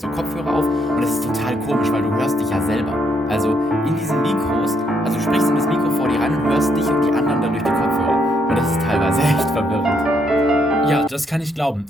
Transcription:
\new Staff \with { instrumentName = "Grand piano" } { \time 3/4 \key d \minor \tempo 4 = 148 << { r2. | r2. | r2. | r2. |
r2. | r2. | r2. | r2. |
f''8 d''8 e''8 f''8 g''4 | } \\ { d,4 <a d' f'>4 <a d' f'>4 | a,4 <a d' f'>4 <a d' f'>4 | d,4 <a d' f'>4 <a d' f'>4 | a,4 <a d' f'>4 <a d' f'>4 |
a,,4 <a d' f'>4 <a d' f'>4 | d,4 <a d' f'>4 <a d' f'>4 | a,,4 <bes cis' g'>4 <bes cis' g'>4 | e,4 <bes cis' g'>4 <bes cis' g'>4 |
d,4 <a d' a'>4 <a d' a'>4 | } >> }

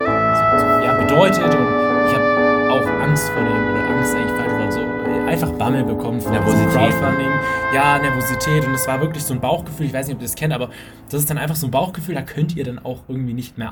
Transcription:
<<
  \new Staff \with { instrumentName = "Oboe" } { \time 4/4 \key e \phrygian \tempo 4 = 38 e''4 d''4 b'4. r8 | c''1 | }
  \new Staff \with { instrumentName = "Grand piano" } { \time 4/4 \key e \phrygian \tuplet 3/2 { a,,8 <b d' gis'>8 <b d' gis'>8 <b d' gis'>8 <b d' gis'>8 <b d' gis'>8 a,,8 <b d' gis'>8 <b d' gis'>8 <b d' gis'>8 <b d' gis'>8 <b d' gis'>8 } | <a,, e, e a c' e'>1 | }
>>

